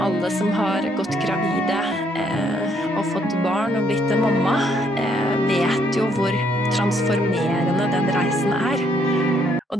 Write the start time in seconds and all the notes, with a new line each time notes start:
Already playing: C3 G#3 C4 D#4
0.25 F#3 D#4
0.68 G#3 C4
1.09 C#3 E3 E4 F#4
1.51 G#3 C#4
1.91 E3 E4
2.33 C#3 G#3 C#4 D#4
2.75 E3 E4
3.22 G#3 C#4
3.67 C#3 A#4
4.09 A#3 E4
4.52 G#4
4.93 C#3 A#3 D#4 G4
5.33 A#3 D#4
6.15 B2 B4
6.55 G#3 D#4
6.96 A#4
7.36 C#3 E3 A#3 G#4
7.76 E3 A#3
8.60 D3 F3 B3 G4
9.45 F4